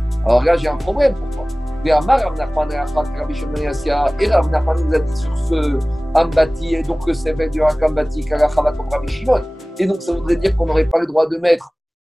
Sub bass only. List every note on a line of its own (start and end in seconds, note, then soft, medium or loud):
0.00 0.43 A1 medium
0.46 3.19 E1 medium
3.22 4.22 E1 medium
4.25 4.91 C2 medium
4.94 5.94 A1 loud
5.98 8.70 E1 medium
8.73 9.07 E1 medium
9.08 9.38 G1 loud
10.11 10.42 E1 medium
10.46 10.91 A1 loud